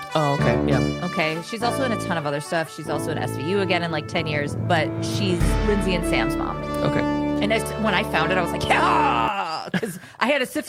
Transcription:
0.10 B4
0.38 D2 D3 A3 D4 F#4 D5
0.71 D5
1.02 D5
1.32 A4
1.47 D5
1.60 A1 D3 A3 D4 F#4 D5
2.23 A4
2.46 F#4
2.67 A4
2.85 A1 A2 E3 A3 B3 E4 A4
2.95 A2
3.02 A2
3.10 A2
3.18 A2
3.26 A2
3.34 A2
3.42 A2
3.50 A2 E4
3.58 A2
3.65 A2
3.73 A2
3.81 A2 E4
3.89 A2
3.97 A2
4.04 A2
4.12 E1 A2 E3 A3 E4
4.19 A2
4.28 A2
4.35 A2
4.43 A2 B3
4.51 A2
4.59 A2 E4
4.66 A2
4.74 A2 E4
4.82 A2
4.89 A2
4.97 A2
5.06 A2
5.14 A2
5.22 A2
5.30 A2
5.39 D2 D3 F#3 A3 D4 A4, concert bass drum, crash
6.01 E4 E5
6.46 D4 D5
6.62 D4 D5
7.54 A3 A4
7.83 A3 A4
8.13 A3 A4
8.42 A3 A4

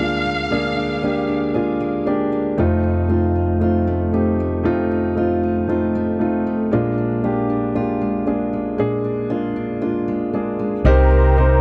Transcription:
Already playing: D2 D3 A#3 G#4 F5
0.00 G#3 A#3 D4 F4
0.26 A#3
0.50 D3 G#3 A#3 D4 G#4
0.77 D4
1.02 G#3 A#3 D4 G4 G#4
1.28 D4
1.54 G#3 A#3 D4 F4 G#4
1.80 A#3
2.05 G#3 A#3 D4 G4
2.32 A#3
2.57 F1 F2 A3 C4 D#4 F4
2.84 D#4
3.08 A3 C4 D#4 F4
3.35 D#4
3.60 A3 C4 D#4 F4
3.87 A3
4.12 A3 C4 D#4 G4
4.40 A3
4.64 F2 A3 C4 D#4 F4
4.91 D#4
5.15 A3 C4 D#4 F4
5.43 D#4
5.68 A3 C4 D#4 F4
5.95 A3
6.19 A3 C4 D#4 F4
6.47 A3
6.71 A#1 A#2 G#3 A#3 D4 F4
6.98 D4
7.22 G#3 A#3 D4 F4 G4
7.50 D4
7.74 G#3 A#3 D4 F4 G4
8.01 G#3
8.26 G#3 A#3 D4 G#4
8.53 G#3
8.78 A#2 G#3 A#3 D4 G#4
9.04 D4
9.30 G#3 A#3 D4 F4
9.56 D4
9.82 G#3 A#3 D4 F4
10.08 G#3
10.33 G#3 A#3 D4 G#4
10.59 G#3
10.85 C2 C3 C4 D#4 G4 A#4 C5 G5 A#5 C6
11.11 A#3
11.36 C4 D#4 G4 A#4 C5

